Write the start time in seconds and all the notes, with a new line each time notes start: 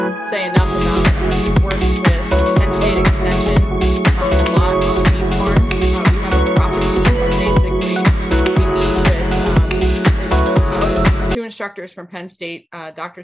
Already playing: G#5
0.55 F#1 F#3 A3 E4 F#4 G#4 C#6, kick, closed hi-hat, tambourine, crash
0.71 F#4
0.81 open hi-hat, tambourine
0.95 F#1 F#4, snare, closed hi-hat
1.06 finger snap, kick, snare, clap, closed hi-hat, tambourine
1.21 F#4
1.31 F#5, open hi-hat, tambourine
1.46 F#1 G#4, closed hi-hat
1.56 kick, closed hi-hat, tambourine
1.71 F#4, finger snap, snare
1.81 B1 F#4, open hi-hat, tambourine
1.96 closed hi-hat
2.06 kick, snare, clap, closed hi-hat, tambourine
2.22 snare
2.31 C#2 F#3 A3 E4 B4 C#5 F#5, open hi-hat, tambourine
2.39 closed hi-hat
2.46 C#5, snare, closed hi-hat
2.55 F#1 F#3 A3 E4 F#4 G#4, kick, closed hi-hat, tambourine
2.71 F#4, snare
2.81 E5, open hi-hat, tambourine
2.96 F#1 F#4 E5, closed hi-hat
3.06 finger snap, kick, snare, clap, closed hi-hat, tambourine
3.21 F#4
3.31 F#5, snare, open hi-hat, tambourine
3.46 F#1 G#4, snare, closed hi-hat
3.56 kick, closed hi-hat, tambourine
3.71 F#4
3.81 B1 F#4, open hi-hat, tambourine
3.96 closed hi-hat
4.06 kick, snare, clap, closed hi-hat, tambourine
4.21 C#5, snare
4.31 C#2 F#3 A3 E4 B4 F#5, open hi-hat, tambourine
4.39 closed hi-hat
4.46 finger snap, snare, closed hi-hat, tambourine
4.55 F#1 F#3 A3 E4 F#4 G#4, kick, closed hi-hat, tambourine
4.71 F#4
4.81 open hi-hat, tambourine
4.96 F#1 F#4, snare, closed hi-hat
5.06 finger snap, kick, snare, clap, closed hi-hat, tambourine
5.21 F#4
5.31 F#5, open hi-hat, tambourine
5.46 F#1 G#4, snare, closed hi-hat
5.56 kick, closed hi-hat, tambourine
5.71 F#4, finger snap, snare
5.81 B1 F#4, open hi-hat, tambourine
5.96 closed hi-hat
6.06 kick, snare, clap, closed hi-hat, tambourine
6.22 snare
6.31 C#2 F#3 A3 E4 B4 C#5 F#5, open hi-hat, tambourine
6.39 closed hi-hat
6.46 C#5, closed hi-hat
6.55 F#1 F#3 A3 E4 F#4 G#4, kick, closed hi-hat, tambourine
6.71 F#4, snare
6.81 open hi-hat, tambourine
6.96 F#1 F#4, closed hi-hat
7.06 B4, finger snap, kick, snare, clap, closed hi-hat, tambourine
7.21 F#4
7.31 F#5, snare, open hi-hat, tambourine
7.46 F#1 G#4, snare, closed hi-hat
7.56 kick, closed hi-hat, tambourine
7.71 F#4
7.81 F#3, open hi-hat, tambourine
7.96 F#5, snare, closed hi-hat
8.06 kick, snare, clap, closed hi-hat, tambourine
8.21 snare
8.31 B1 F#3 A3 E4 B4, open hi-hat, tambourine
8.39 closed hi-hat
8.46 F#4, finger snap, closed hi-hat
8.55 F#1 F#3 A3 E4 F#4 G#4 F#6, kick, closed hi-hat, tambourine
8.71 F#4
8.81 open hi-hat, ride, tambourine
8.96 F#1 F#4, snare, closed hi-hat
9.06 finger snap, kick, snare, clap, closed hi-hat, tambourine
9.21 F#4
9.31 F#5, open hi-hat, ride, tambourine
9.46 F#1 G#4, snare, closed hi-hat
9.56 kick, closed hi-hat, tambourine
9.71 F#4, finger snap, snare
9.81 B1 F#4, open hi-hat, ride, tambourine
9.96 closed hi-hat
10.06 kick, snare, clap, closed hi-hat, tambourine
10.21 snare
10.31 C#2 F#3 A3 E4 B4 C#5 F#5, open hi-hat, ride, tambourine
10.39 closed hi-hat
10.46 C#5, closed hi-hat
10.55 F#1 F#3 A3 E4 F#4 G#4, kick, closed hi-hat, tambourine
10.71 F#4, snare
10.81 E5, open hi-hat, ride, tambourine
10.96 F#1 F#4 E5, closed hi-hat
11.06 finger snap, kick, snare, clap, closed hi-hat, tambourine
11.21 F#4
11.31 F#5, snare, open hi-hat, ride